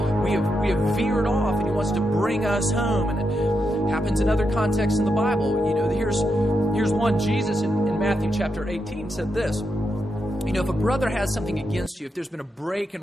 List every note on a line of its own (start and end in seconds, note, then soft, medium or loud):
0.00 8.14 G#1 medium
0.00 8.15 G#2 medium
0.00 11.86 G#3 medium
0.00 11.86 D#4 medium
0.00 11.86 A#4 medium
0.00 8.18 C#5 medium
0.00 11.86 G#5 medium
8.16 11.86 G#1 medium
8.16 11.86 G#2 medium